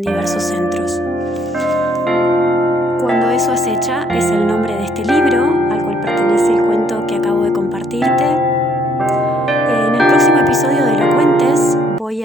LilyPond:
\new Staff \with { instrumentName = "Church bells" } { \time 4/4 \key f \major \tempo 4 = 60 << { d''4. c''8 f''4 e''4 | f''4 g''4 f''4. r8 | e''4. d''8 g''4 f''4 | } \\ { f4 c'4 <c' a'>2 | f4 d'4 <d' bes'>2 | c'4 <g' c''>4 d'4 <f' bes'>4 | } >> }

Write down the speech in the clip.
diversos centros. Cuando eso acecha es el nombre de este libro, al cual pertenece el cuento que acabo de compartirte. En el próximo episodio de Lo Cuentes voy